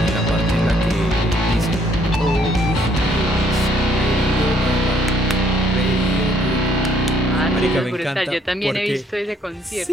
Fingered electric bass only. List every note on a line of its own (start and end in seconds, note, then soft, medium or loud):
0.08 0.24 A1 medium
0.29 0.45 A1 medium
0.50 0.66 A1 medium
0.70 0.86 A1 medium
0.90 1.07 A1 medium
1.11 1.28 A1 medium
1.32 1.65 A1 medium
1.73 1.90 A1 medium
1.94 2.10 G1 medium
2.14 2.47 A1 medium
2.55 2.88 A1 medium
2.97 7.72 B0 medium